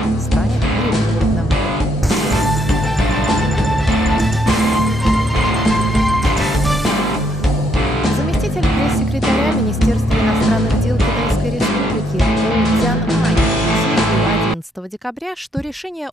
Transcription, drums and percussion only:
0.03 open hi-hat soft
0.31 kick loud
0.31 open hi-hat medium
0.48 snare soft
0.62 kick medium
0.62 open hi-hat medium
0.92 snare loud
0.92 open hi-hat medium
1.08 snare soft
1.21 kick medium
1.21 open hi-hat medium
1.51 kick loud
1.51 open hi-hat medium
1.80 kick medium
1.80 open hi-hat medium
2.10 snare loud
2.10 open hi-hat medium
2.40 open hi-hat soft
2.69 kick loud
2.69 open hi-hat medium
2.99 kick medium
2.99 open hi-hat medium
3.28 snare loud
3.28 open hi-hat medium
3.58 kick medium
3.58 open hi-hat soft
3.87 kick loud
3.87 open hi-hat medium
4.18 open hi-hat soft
4.47 snare loud
4.47 open hi-hat medium
4.77 open hi-hat soft
5.06 kick loud
5.06 open hi-hat medium
5.36 kick medium
5.36 open hi-hat soft
5.65 snare loud
5.65 open hi-hat medium
5.95 kick medium
5.95 open hi-hat soft
6.24 kick loud
6.24 open hi-hat medium
6.55 kick medium
6.55 open hi-hat medium
6.84 snare loud
6.84 open hi-hat medium
7.14 open hi-hat soft
7.44 kick loud
7.44 open hi-hat medium
7.74 kick medium
7.74 open hi-hat medium
8.04 snare loud
8.04 open hi-hat medium
8.34 kick medium
8.34 open hi-hat soft
8.63 kick loud
8.63 open hi-hat medium
8.93 open hi-hat soft
9.22 snare loud
9.22 open hi-hat medium
9.52 open hi-hat soft
9.81 kick loud
9.81 open hi-hat medium
10.11 kick medium
10.11 open hi-hat soft
10.40 snare medium
10.40 open hi-hat medium
10.56 snare soft
10.70 kick medium
10.70 open hi-hat medium
11.00 kick loud
11.00 open hi-hat medium
11.30 kick medium
11.30 open hi-hat medium
11.60 snare loud
11.60 open hi-hat medium
11.90 open hi-hat soft
12.20 kick loud
12.20 snare medium
12.36 snare medium
12.64 snare medium
12.80 snare medium
13.09 snare medium
13.24 snare medium
13.37 kick loud
13.37 crash loud
13.97 snare loud
13.97 open hi-hat medium

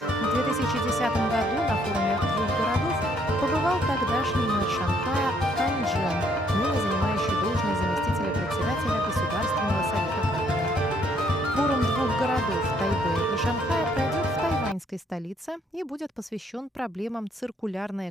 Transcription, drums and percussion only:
0.09 bodhran medium
0.24 bodhran medium
0.30 bodhran medium
0.35 bodhran medium
0.51 bodhran medium
0.62 bodhran medium
0.77 bodhran medium
0.89 bodhran medium
1.04 bodhran medium
1.15 bodhran medium
1.31 bodhran soft
1.36 bodhran medium
1.42 bodhran medium
1.57 bodhran medium
1.69 bodhran medium
1.84 bodhran medium
1.95 bodhran medium
2.10 bodhran medium
2.22 bodhran medium
2.37 bodhran medium
2.43 bodhran medium
2.49 bodhran medium
2.64 bodhran medium
2.76 bodhran medium
2.90 bodhran medium
3.03 bodhran medium
3.17 bodhran medium
3.29 bodhran medium
3.44 bodhran soft
3.50 bodhran medium
3.56 bodhran medium
3.71 bodhran medium
3.76 bodhran medium
3.82 bodhran medium
3.97 bodhran medium
4.09 bodhran medium
4.24 bodhran medium
4.35 bodhran medium
4.50 bodhran soft
4.55 bodhran medium
4.62 bodhran medium
4.77 bodhran medium
4.88 bodhran medium
5.03 bodhran medium
5.14 bodhran medium
5.30 bodhran medium
5.42 bodhran medium
5.57 bodhran soft
5.63 bodhran medium
5.68 bodhran medium
5.83 bodhran medium
5.95 bodhran medium
6.11 bodhran medium
6.22 bodhran medium
6.37 bodhran medium
6.50 bodhran medium
6.64 bodhran medium
6.70 bodhran medium
6.76 bodhran medium
6.91 bodhran medium
7.02 bodhran medium
7.17 bodhran medium
7.28 bodhran medium
7.43 bodhran medium
7.55 bodhran medium
7.71 bodhran medium
7.82 bodhran medium
7.98 bodhran medium
8.09 bodhran medium
8.25 bodhran medium
8.36 bodhran medium
8.52 bodhran medium
8.62 bodhran medium
8.77 bodhran soft
8.88 bodhran medium
9.04 bodhran medium
9.16 bodhran medium
9.31 bodhran medium
9.43 bodhran medium
9.51 bodhran soft
9.58 bodhran medium
9.70 bodhran medium
9.86 bodhran medium
9.97 bodhran medium
10.12 bodhran medium
10.24 bodhran medium
10.39 bodhran medium
10.49 bodhran medium
10.58 bodhran soft
10.65 bodhran medium
10.77 bodhran medium
10.92 bodhran medium
11.03 bodhran medium
11.18 bodhran medium
11.29 bodhran medium
11.55 bodhran medium
11.71 bodhran medium
11.82 bodhran loud
11.99 bodhran medium
12.10 bodhran medium
12.25 bodhran medium
12.37 bodhran medium
12.52 bodhran medium
12.64 bodhran medium
12.72 bodhran soft
12.79 bodhran medium
12.85 bodhran medium
12.91 bodhran medium
13.06 bodhran soft
13.18 bodhran medium
13.33 bodhran medium
13.44 bodhran medium
13.59 bodhran medium
13.70 bodhran medium
13.78 bodhran soft
13.86 bodhran medium
13.98 bodhran medium
14.13 bodhran soft
14.24 bodhran medium
14.40 bodhran medium
14.51 bodhran medium
14.66 bodhran medium

